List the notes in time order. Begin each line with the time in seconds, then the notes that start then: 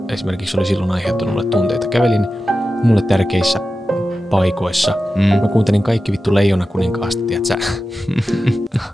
Already playing: F2 G#3 C4 G4 C5 C#5 D#5 F5
0.57 C5
1.05 A#2 C#5
1.53 D#5
2.00 F5
2.48 A#3 C#4 F4 G5
3.41 C#5
3.89 F2 C5
4.37 C#5
4.84 D#5
5.31 G#3 C4 G4 F5
6.27 G#4
6.77 A#2 A#4
8.27 A#3 C#4 F4